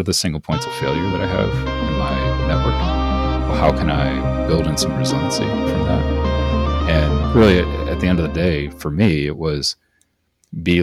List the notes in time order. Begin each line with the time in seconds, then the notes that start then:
0.53 C2 C3 C4 D#4 A#4 D6
0.67 G4
0.81 C3 C4 D4
0.96 C4 D#4
1.10 F3
1.24 C4 G4
1.39 G3 C5
1.53 C3 D#5
1.59 D#4
1.67 C4 C5
1.82 A#3 D4
1.96 G3 C4
2.10 G3
2.25 C3 D4
2.39 D#4 G4
2.52 C3 A4
2.67 C4 G4
2.82 F3 G4 C5
2.96 C4
3.10 G3 C4
3.24 C3 D4
3.39 C4
3.53 A#3
3.67 G3 D4
3.82 G3 D#4
3.96 C3
4.10 G4
4.24 C3 C5
4.39 C4
4.53 F3 C4
4.67 C4 D4
4.82 G3 C4
4.96 C3
5.10 D2 C3 C4 D4 A#4
5.24 C4 D4
5.38 A3
5.53 A3 F4
5.67 D3 A4
5.81 A4
5.96 D3 A3
6.02 F4
6.10 C4 D4
6.24 G3 A3 C5
6.39 D4
6.53 A3 C4
6.67 D3 D4 D5
6.81 D4 D#5
6.96 C4 F4
7.10 A3 A4
7.24 A3 D5
7.38 D3 A3 C5
7.52 C4 A4
7.67 D3 A3
7.81 D4
7.95 G3 C4
8.10 D4
8.24 A3
8.38 D3 F4
8.52 D4 A4
8.67 C4
8.81 A3 C5
8.95 A3 C4
9.10 D4
9.24 D4
9.38 D3 A3
9.52 A3 D4